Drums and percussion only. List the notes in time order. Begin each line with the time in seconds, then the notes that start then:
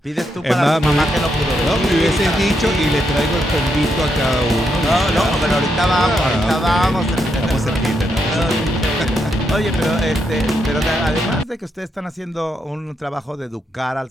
0.18 snare
0.50 snare
0.66 snare
0.83 kick, open hi-hat
0.92 kick
1.00 kick
1.08 kick
1.16 kick, snare, open hi-hat
1.25 kick
1.34 kick
1.42 kick
1.50 kick, open hi-hat
1.59 kick
1.67 kick
1.76 kick
1.84 kick, snare, open hi-hat
1.92 kick
2.00 kick
2.09 kick
2.17 kick, open hi-hat
2.25 kick
2.34 kick
2.42 kick
2.50 kick, snare, open hi-hat
2.59 kick
2.67 kick
2.75 kick
2.83 kick, open hi-hat
2.92 kick
3.00 kick
3.09 kick
3.17 kick, snare, open hi-hat
3.25 kick
3.33 kick
3.42 kick
3.50 kick, open hi-hat
3.58 kick
3.67 kick
3.75 kick
3.83 kick, snare, open hi-hat
3.91 kick
4.00 kick
4.08 kick
4.15 kick, open hi-hat
4.25 kick
4.33 kick
4.42 kick
4.50 kick, snare, open hi-hat
4.58 kick
4.67 kick
4.75 kick
4.83 kick, open hi-hat
4.92 kick
5.00 kick
5.09 kick
5.17 kick, snare, open hi-hat
5.25 kick
5.34 kick
5.42 kick
5.50 kick, snare
5.67 high tom
5.84 kick, mid tom
6.01 floor tom
6.17 kick, crash
6.42 kick
6.50 snare, open hi-hat
6.67 kick
6.83 kick, open hi-hat
7.09 kick
7.17 snare, open hi-hat
7.34 kick
7.51 kick, open hi-hat
7.75 kick
7.85 snare, open hi-hat
8.00 kick
8.17 kick, open hi-hat
8.42 kick
8.50 snare, open hi-hat
8.67 kick
8.83 kick, open hi-hat
9.08 kick
9.16 snare, open hi-hat
9.33 kick
9.49 kick, open hi-hat
9.74 kick
9.82 snare, open hi-hat
9.99 kick
10.16 kick, open hi-hat
10.40 kick
10.49 snare, open hi-hat
10.65 kick
10.82 kick, open hi-hat
11.07 kick
11.17 snare
11.32 floor tom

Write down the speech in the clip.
Pides tú para más, tu me mamá que no pudo venir. No, me tu dicho y le traigo el convito a cada uno. Y No, ya no, pero ahorita vamos, ahorita Ok. vamos terminando. Estamos cerquita, estamos No, cerquita. Sí, qué bueno. Oye, pero este, pero además de que ustedes están haciendo un trabajo de educar al